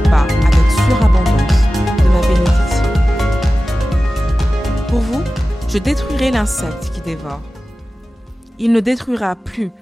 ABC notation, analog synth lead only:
X:1
M:4/4
L:1/8
Q:1/4=124
K:Dblyd
V:1 name="Analog synth lead"
a c'6 z | c2 f2 z4 | e e6 z | d2 f2 d2 z A- |
A6 z2 |]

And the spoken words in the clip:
pas avec surabondance de ma bénédiction. Pour vous, je détruirai l'insecte qui dévore. Il ne détruira plus